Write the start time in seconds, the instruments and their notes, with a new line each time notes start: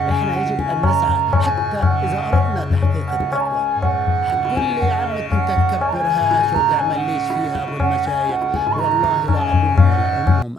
Already playing: tanpura C#2 G#2 C#3, bansuri F#5
0.03 tanpura C#3
0.09 bansuri G#5, tabla ge
0.34 bansuri F#5, tabla te
0.46 tabla te
0.59 bansuri G#5, tabla ke
0.63 tanpura C#2
0.71 tabla te
0.83 bansuri A#5, tabla na, tabla ge
1.08 tabla ge
1.27 tanpura G#2
1.33 bansuri G#5, tabla na, tabla ge
1.58 tabla te
1.76 bansuri G#5
1.82 bansuri F#5, tabla na, tabla ge
1.88 tanpura C#3
2.33 tabla na, tabla ge
2.52 tanpura C#3
2.58 tabla te
2.70 tabla ge
2.83 tabla tin, tabla ge
3.08 bansuri F#5, tabla na
3.13 tanpura C#2
3.20 tabla ke
3.31 bansuri G#5, tabla na
3.40 bansuri A#5
3.46 bansuri G#5
3.75 tanpura G#2
3.81 bansuri F#5, tabla na, tabla ge
4.07 tabla ge
4.32 tabla te
4.37 tanpura C#3
4.45 tabla te
4.56 bansuri G#5, tabla ke
4.70 tabla te
4.80 bansuri F#5, tabla tin, tabla ge
4.97 tanpura C#3
5.14 bansuri D#5
5.29 bansuri F#5, tabla na, tabla ge
5.57 tanpura C#2, tabla ge
5.80 bansuri G#5, tabla na
5.88 bansuri A#5
5.93 bansuri G#5
6.20 tanpura G#2
6.31 tabla te
6.44 tabla te
6.54 bansuri A#5, tabla ke
6.68 tabla te
6.79 tanpura C#3, bansuri G#5, tabla tin
6.92 bansuri G#5
6.96 bansuri F#5
7.30 tabla te
7.43 tanpura C#3, tabla te
7.55 tabla ke
7.68 tabla te
7.80 bansuri F#5, tabla na, tabla ge
8.06 tanpura C#2, bansuri G#5
8.29 bansuri F#5, tabla te
8.42 tabla te
8.54 bansuri G#5, tabla ke
8.66 tanpura G#2, tabla te
8.72 bansuri C#6
8.79 bansuri A#5, tabla te
8.91 tabla te
9.04 tabla ke
9.16 tabla te
9.28 tanpura C#3, bansuri A5, tabla na, tabla ge
9.43 bansuri G#5
9.53 tabla ge
9.77 tanpura G#2, bansuri F5, tabla na, tabla ge
9.89 bansuri F#5
10.27 tabla na, tabla ge
10.37 tanpura C#3